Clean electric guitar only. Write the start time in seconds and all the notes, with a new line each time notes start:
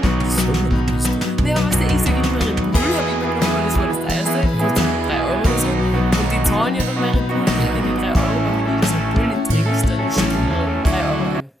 0.02 B2 F#3 B3 D#4 F#4
1.71 B2 F#3 B3 D#4 F#4
2.06 B2 F#3 B3 D#4 F#4
2.74 E2 B2 E3 B3 E4 G#4
3.23 E3 B3 E4 G#4
3.41 E2 B2 E3 B3 E4 G#4
3.75 E3 B3 E4 G#4
3.93 muted clean electric guitar stroke
4.25 E3 B3 E4 G#4
4.42 muted clean electric guitar stroke
4.60 E3 B3 E4 G#4
4.76 E2 B2 E3 B3 E4 G#4
5.09 E3 B3 E4 G#4
5.27 E3 B3 E4 G#4
5.44 B2 F#3 B3 D#4 F#4
5.94 B3 D#4 F#4
6.11 B2 F#3 B3 D#4 F#4
6.45 F#3 B3 D#4 F#4
6.63 muted clean electric guitar stroke
6.96 B3 D#4 F#4
7.13 muted clean electric guitar stroke
7.29 B3 D#4 F#4
7.46 B2 F#3 B3 D#4 F#4
7.81 F#3 B3 D#4 F#4
7.98 B3 D#4 F#4
8.15 A2 E3 A3 C#4 A4
8.65 A3 C#4 A4
8.81 A2 E3 A3 C#4 A4
9.15 E3 A3 C#4 A4
9.33 muted clean electric guitar stroke
9.66 A3 C#4 A4
9.82 muted clean electric guitar stroke
9.99 A3 C#4 A4
10.15 A2 E3 A3 C#4 A4
10.49 E3 A3 C#4 A4
10.67 A3 C#4 A4
10.84 D3 A3 E4 F#4
11.35 A3 E4 F#4